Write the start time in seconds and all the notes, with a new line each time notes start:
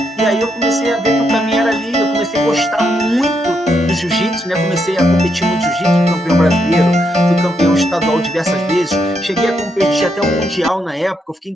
Already playing: A5
0.19 A3 E4
0.41 A5
0.62 C#4 E5
0.85 E4
1.05 C#3 E5
1.29 A3 A5
1.52 C#4 E4
1.72 A5
1.94 C#4 E5
2.15 E4
2.35 D3 D5
2.57 F5
2.79 A3 F4
3.00 A5
3.23 D4 D5
3.45 F4
3.67 E2 C#5
3.89 A5
4.11 A3 A4
4.33 G5
4.55 E3 C#5
4.76 A4
4.99 F2 D5
5.20 A5
5.42 A3 A4
5.63 F5
5.84 F3 D5
6.07 A4
6.30 F2 D5
6.51 A3 A5
6.72 F3 A4
6.93 F5
7.15 F3 D5
7.38 A4
7.59 F#2 D5
7.81 A5
8.02 A3 A4
8.25 A5
8.46 F#3 D5
8.69 A4
8.91 G2 D5
9.16 G5
9.37 A#3 G4
9.58 A#5
9.80 D3 D5
10.00 G4
10.22 D#2 C5
10.42 G5
10.64 C4 G4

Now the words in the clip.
E aí eu comecei a ver que o caminho era ali, eu comecei a gostar muito do jiu-jitsu, né? Comecei a competir muito jiu-jitsu, fui campeão brasileiro, fui campeão estadual diversas vezes, cheguei a competir até o mundial na época, fiquei em